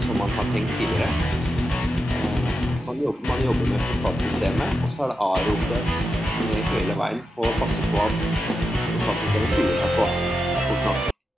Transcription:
0.02 picked electric bass E1, distorted electric guitar E2 B2, kick
0.14 picked electric bass E1, distorted electric guitar E2 B2, snare, china
0.29 picked electric bass E1, distorted electric guitar E2 B2, kick
0.42 picked electric bass E1, distorted electric guitar E2 B2, kick
0.52 picked electric bass E1, distorted electric guitar E2 B2
0.67 picked electric bass G1, distorted electric guitar G2 D3, snare
0.78 picked electric bass B1, distorted electric guitar B2 F#3, high tom
0.92 picked electric bass E1, distorted electric guitar E2 B2, mid tom
1.05 picked electric bass D2, distorted electric guitar D3 A3, floor tom
1.20 picked electric bass E1, distorted electric guitar E2 B2, kick, crash
1.33 picked electric bass E1, distorted electric guitar E2 B2, kick
1.45 picked electric bass E1, distorted electric guitar E2 B2, kick
1.58 picked electric bass E1, distorted electric guitar E2 B2, kick
1.69 picked electric bass B1, distorted electric guitar B2 F#3, kick, crash
1.83 picked electric bass E1, distorted electric guitar E2 B2, kick
1.95 picked electric bass E1, distorted electric guitar E2 B2, kick
2.08 picked electric bass E1, distorted electric guitar E2 B2, kick
2.22 picked electric bass E1, distorted electric guitar E2 B2, snare, crash
2.33 distorted electric guitar E2 B2
2.37 picked electric bass E1, kick
2.45 distorted electric guitar F#2 C#3
2.50 picked electric bass F#1, kick
2.58 distorted electric guitar E2 B2
2.63 picked electric bass E1, kick
2.76 crash
3.24 distorted electric guitar E2 B2, kick
3.28 picked electric bass E1, crash
3.38 picked electric bass E1, distorted electric guitar E2 B2, kick
3.50 picked electric bass E1, distorted electric guitar E2 B2, kick
3.64 picked electric bass E1, distorted electric guitar E2 B2, kick
3.79 picked electric bass B1, distorted electric guitar B2 F#3, kick, crash
3.92 picked electric bass E1, distorted electric guitar E2 B2, kick
4.05 picked electric bass E1, distorted electric guitar E2 B2, kick
4.19 picked electric bass E1, distorted electric guitar E2 B2, kick
4.29 picked electric bass E1, distorted electric guitar E2 B2
4.34 snare, crash
4.44 picked electric bass E1, distorted electric guitar E2 B2, kick
4.57 picked electric bass F#1, distorted electric guitar F#2 C#3, kick
4.70 picked electric bass E1, distorted electric guitar E2 B2, kick
4.86 crash
5.35 picked electric bass A1, distorted electric guitar A2 E3, kick, crash
5.47 picked electric bass A1, distorted electric guitar A2 E3, kick
5.60 picked electric bass A1, distorted electric guitar A2 E3, kick
5.74 picked electric bass A1, distorted electric guitar A2 E3, kick
5.86 picked electric bass E2, distorted electric guitar E3 B3, kick, crash
5.99 picked electric bass A1, distorted electric guitar A2 E3, kick
6.12 picked electric bass A1, distorted electric guitar A2 E3, kick
6.24 picked electric bass A1, distorted electric guitar A2 E3, kick
6.38 picked electric bass A1, distorted electric guitar A2 E3, snare, crash
6.51 picked electric bass A1, distorted electric guitar A2 E3, kick
6.62 distorted electric guitar B2 F#3
6.67 picked electric bass B1, kick
6.78 picked electric bass A1, distorted electric guitar A2 E3, kick
6.94 crash
7.43 picked electric bass A1, distorted electric guitar A2 E3, kick, crash
7.54 picked electric bass A1, distorted electric guitar A2 E3, kick
7.69 picked electric bass A1, distorted electric guitar A2 E3, kick
7.81 picked electric bass A1, distorted electric guitar A2 E3, kick
7.94 picked electric bass E2, distorted electric guitar E3 B3, kick, crash
8.08 picked electric bass A1, distorted electric guitar A2 E3, kick
8.20 picked electric bass A1, distorted electric guitar A2 E3, kick
8.32 picked electric bass A1, distorted electric guitar A2 E3, kick
8.47 picked electric bass A1, distorted electric guitar A2 E3, snare, crash
8.60 picked electric bass A1, distorted electric guitar A2 E3, kick
8.72 picked electric bass B1, distorted electric guitar B2 F#3, kick
8.86 picked electric bass A1, distorted electric guitar A2 E3
8.98 picked electric bass B1, distorted electric guitar B2 F#3, snare
9.12 picked electric bass A1, distorted electric guitar A2 E3
9.24 picked electric bass G1, distorted electric guitar G2 D3 G3, mid tom
9.41 floor tom
9.51 picked electric bass F1, distorted electric guitar F2 C3 F3, lead electric guitar A4 C5, kick, crash
9.78 picked electric bass F1, distorted electric guitar F2 C3 F3
10.03 picked electric bass F1, distorted electric guitar F2 C3 F3, lead electric guitar C5 F5, crash
10.29 picked electric bass F1, distorted electric guitar F2 C3 F3
10.54 picked electric bass C2, distorted electric guitar C3 G3 C4, lead electric guitar C5 E5, crash
10.81 distorted electric guitar C3 G3 C4
10.94 lead electric guitar B4 D5
11.06 distorted electric guitar C3 G3 C4, lead electric guitar A4

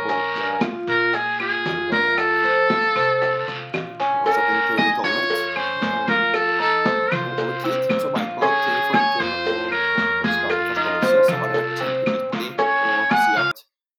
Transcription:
Already playing: upright bass A#1, muted trumpet A#4
0.09 cuban tres C#4, high bongo, high conga, long guiro, maracas
0.35 high conga, maracas
0.61 cuban tres F4, high bongo, high conga, short guiro, claves, maracas
0.87 upright bass A#2, muted trumpet A#4, high bongo, high conga, short guiro, maracas
1.13 cuban tres G#4, muted trumpet G#4, high bongo, high conga, long guiro, maracas
1.40 cuban tres F4, muted trumpet G#4, high bongo, high conga, claves
1.65 upright bass F2, high bongo, low bongo, high conga, short guiro, maracas
1.92 cuban tres F4, muted trumpet A#4, high bongo, high conga, short guiro, maracas
2.18 muted trumpet A4, high bongo, high conga, long guiro, claves, maracas
2.43 cuban tres C5, high conga, maracas
2.70 cuban tres F4, high bongo, high conga, short guiro, maracas
2.95 upright bass C2, cuban tres C5, high bongo, high conga, short guiro, claves, maracas
3.22 high bongo, high conga, long guiro, maracas
3.47 upright bass C2, cuban tres F4, high bongo, high conga, maracas
3.74 upright bass A#1, high bongo, low bongo, high conga, short guiro, claves, maracas
4.00 cuban tres C#4, high bongo, short guiro, maracas
4.26 cuban tres C#4, muted trumpet A#4, cowbell, high conga, long guiro, maracas
4.52 high conga, maracas
4.77 cuban tres G#4, muted trumpet D#5, cowbell, high conga, short guiro, claves, maracas
5.03 upright bass F2, cuban tres F4, muted trumpet C#5, cowbell, high conga, short guiro, maracas
5.30 cowbell, high conga, long guiro, maracas
5.56 cuban tres C#4, muted trumpet C5, high conga, claves, maracas
5.81 upright bass F2, cowbell, high conga, short guiro, maracas
6.08 cuban tres F4, muted trumpet A#4, cowbell, high conga, short guiro, maracas
6.34 muted trumpet A4, cowbell, high conga, long guiro, claves, maracas
6.59 cuban tres D#4, muted trumpet A4, high conga, maracas
6.85 cuban tres C5, cowbell, high conga, short guiro, maracas
7.11 upright bass C2, cuban tres F4, muted trumpet C5, cowbell, high conga, low conga, short guiro, claves, maracas
7.37 cowbell, high conga, long guiro, maracas
7.64 cuban tres C4, cowbell, high conga, maracas
7.89 upright bass A#1, cowbell, high conga, short guiro, claves, maracas
8.15 cuban tres F4, cowbell, high conga, short guiro, maracas
8.41 cuban tres C#4, muted trumpet G#4, cowbell, high conga, long guiro, maracas
8.68 high conga, maracas
8.93 cuban tres G#4, muted trumpet C#5, cowbell, high conga, short guiro, claves, maracas
9.19 upright bass F2, cuban tres F4, muted trumpet C5, cowbell, high conga, short guiro, maracas
9.46 cowbell, high conga, long guiro, maracas
9.72 muted trumpet A#4, cuban tres C#5, high conga, claves, maracas
9.97 upright bass F2, cowbell, high conga, short guiro, maracas
10.24 cuban tres F4, muted trumpet G#4, cowbell, high conga, short guiro, maracas
10.50 muted trumpet F4, cowbell, high conga, long guiro, claves, maracas
10.76 cuban tres D#4, muted trumpet F4, high conga, maracas
11.02 cuban tres C5, cowbell, high conga, short guiro, maracas
11.28 upright bass C2, cuban tres F4, muted trumpet A4, cowbell, high conga, low conga, short guiro, claves, maracas
11.54 cowbell, high conga, long guiro, maracas
11.80 cuban tres C4, cowbell, high conga, maracas
12.06 upright bass A#1, cowbell, high conga, short guiro, claves, maracas
12.32 cuban tres F4, cowbell, high conga, short guiro, maracas
12.58 cuban tres C#4, muted trumpet C#5, cowbell, high conga, long guiro, maracas
12.85 high conga, maracas
13.10 cuban tres G#4, muted trumpet F#5, cowbell, high conga, short guiro, claves, maracas
13.36 upright bass C#2, cuban tres F4, muted trumpet F5, cowbell, high conga, short guiro, maracas

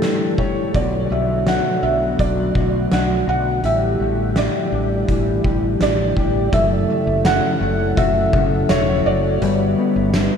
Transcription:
Already playing: clean electric guitar A2 E3 A3 G4, tonewheel organ D3 G3 A3 E4 G4, felt piano A4
0.02 clean electric guitar D4, snare, closed hi-hat
0.38 clean electric guitar G4, felt piano C#5, kick
0.74 fretless electric bass B1, clean electric guitar B2 F#4, tonewheel organ F#3 B3 F#4, felt piano D5, kick, closed hi-hat
1.11 fretless electric bass B1, clean electric guitar A3, felt piano E5
1.47 clean electric guitar F#4, felt piano F#5, snare, closed hi-hat
1.83 fretless electric bass B1, clean electric guitar D4, felt piano E5
2.19 fretless electric bass B1, clean electric guitar F#3, felt piano D5, kick, closed hi-hat
2.55 fretless electric bass B1, clean electric guitar F#4, kick
2.91 fretless electric bass B1, clean electric guitar D4, felt piano F#5, snare, closed hi-hat
3.27 fretless electric bass B1, clean electric guitar F#4, felt piano F#5
3.63 fretless electric bass A1, clean electric guitar A2 G4, tonewheel organ G3 A3 E4 G4, felt piano E5, closed hi-hat
4.00 fretless electric bass A1, clean electric guitar A3
4.36 clean electric guitar G4, felt piano D5, snare, closed hi-hat
4.72 fretless electric bass A1, clean electric guitar D4
5.08 fretless electric bass A1, clean electric guitar E3, kick, closed hi-hat
5.44 fretless electric bass A1, clean electric guitar G4, kick
5.80 fretless electric bass A1, clean electric guitar D4, felt piano D5, snare, closed hi-hat
6.16 fretless electric bass A1, clean electric guitar G4, kick
6.52 fretless electric bass F#1, clean electric guitar F#2, tonewheel organ C#3 F#3 A3 E4 A4, felt piano E5, kick, closed hi-hat
6.89 clean electric guitar A3
7.07 fretless electric bass F#1
7.25 clean electric guitar C#4, felt piano F#5, snare, closed hi-hat, tambourine
7.61 fretless electric bass F#1, clean electric guitar A3
7.97 fretless electric bass F#1, clean electric guitar F#4, felt piano E5, kick, closed hi-hat
8.33 fretless electric bass F#1, clean electric guitar C#4, kick
8.69 fretless electric bass E1, clean electric guitar F#4, felt piano C#5, snare, closed hi-hat, tambourine
9.06 fretless electric bass F#1, felt piano D5
9.42 fretless electric bass G1, tonewheel organ D3 G3 B3 B4, clean electric guitar G3, closed hi-hat
9.78 clean electric guitar B3
9.96 fretless electric bass G1
10.14 clean electric guitar D4, snare, closed hi-hat, tambourine

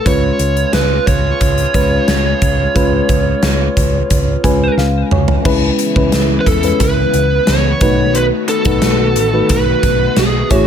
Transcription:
0.05 picked electric bass C#2, horn section C#3 B3 F4, fm electric piano G#3 C#4 F4 B4, lead electric guitar C#5, kick, closed hi-hat
0.39 picked electric bass C#2, closed hi-hat
0.57 closed hi-hat
0.73 picked electric bass C#2, lead electric guitar B4, snare, closed hi-hat
1.07 picked electric bass C#2, lead electric guitar C#5, kick, closed hi-hat
1.41 picked electric bass C#2, kick, closed hi-hat
1.58 closed hi-hat
1.74 picked electric bass C#2, fm electric piano G#3 C#4 F4 B4, kick, closed hi-hat
2.08 picked electric bass C#2, snare, closed hi-hat
2.42 picked electric bass C#2, kick, closed hi-hat
2.75 picked electric bass C#2, fm electric piano G#3 C#4 F4 B4, kick, closed hi-hat
3.09 picked electric bass C#2, kick, closed hi-hat
3.43 picked electric bass C#2, snare, closed hi-hat
3.77 picked electric bass C#2, kick, closed hi-hat
4.10 picked electric bass C#2, kick, closed hi-hat
4.43 picked electric bass C#2, fm electric piano G#3 C#4 F4 B4 G#5, kick, closed hi-hat
4.77 picked electric bass C#2, fm electric piano F5, snare
5.11 picked electric bass C#2, fm electric piano C#5, mid tom
5.28 floor tom
5.44 picked electric bass C#2, string machine C#3 E3 B3 E4, fm electric piano G#3 C#4 E4 B4, kick, crash
5.79 closed hi-hat
5.96 picked electric bass C#2, fm electric piano G#3 C#4 E4 B4, kick
6.12 picked electric bass C#2, snare, closed hi-hat
6.41 lead electric guitar B4
6.46 picked electric bass E2, lead electric guitar A4, kick, closed hi-hat
6.63 fm electric piano G#3 C#4 E4 B4, closed hi-hat
6.80 picked electric bass C#2, lead electric guitar B4, kick, closed hi-hat
7.14 picked electric bass C#2, closed hi-hat
7.47 picked electric bass C#2, lead electric guitar C#5, snare, closed hi-hat
7.80 picked electric bass B1, string machine D#3 A3 F#4, fm electric piano A3 D#4 F#4 B4, kick, closed hi-hat
8.15 lead electric guitar B4, closed hi-hat
8.48 lead electric guitar A4, closed hi-hat
8.65 picked electric bass B1, fm electric piano A3 D#4 F#4 B4, kick, closed hi-hat
8.82 picked electric bass B1, snare, closed hi-hat
9.16 picked electric bass A1, closed hi-hat
9.33 fm electric piano A3 D#4 F#4 B4
9.49 picked electric bass B1, lead electric guitar B4, kick, closed hi-hat
9.83 picked electric bass B1, kick, closed hi-hat
10.16 picked electric bass B1, lead electric guitar G#4, snare, closed hi-hat
10.50 picked electric bass A1, string machine C#3 E3 E4, fm electric piano A3 E4 G#4 C#5, kick, closed hi-hat

